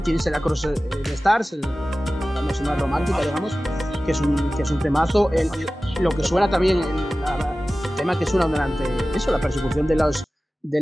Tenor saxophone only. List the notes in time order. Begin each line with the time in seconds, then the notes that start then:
1.65 D#4
2.22 G4
2.66 F4
3.24 D#4
3.67 D#4
6.26 D4
6.84 G4
7.28 F4
7.70 G4
8.28 A4